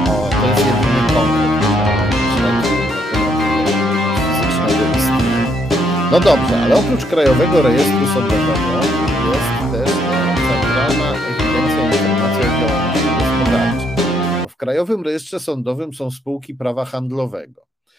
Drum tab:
CC |----------------|x---------------|----------------|----------------|
HH |o---o---o-------|--o-o-o-o-o-o-o-|o-o-o-o-o-o-o-o-|o-o-o-o-o-o-o-o-|
SD |----o-------o---|----o-------o---|----o-------o---|----o-------o---|
T2 |--------------o-|----------------|----------------|----------------|
FT |---------------o|----------------|----------------|----------------|
BD |o-o---o-o-------|o-o-----o-------|o-o---o-o-------|o-o-----o-------|

CC |----------------|----------------|----------------|
HH |o-o-o-o-o-o-o-o-|o-o-o-o-o-o-o-o-|o-o-o-o-o-o-o-o-|
SD |----o-------o---|----o-------o---|----o-------o---|
T2 |----------------|----------------|----------------|
FT |----------------|----------------|----------------|
BD |o-o---o-o-------|o-o-----o-------|o-o---o-o-------|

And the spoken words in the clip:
O, to jest jedyny konkret, można powiedzieć, taki na temat jej, jakby to powiedzieć, fizycznego istnienia. No dobrze, ale oprócz Krajowego Rejestru Sądowego jest też e, Centralna Ewidencja Informacji o Działalności Gospodarczej, bo w Krajowym Rejestrze Sądowym są spółki prawa handlowego.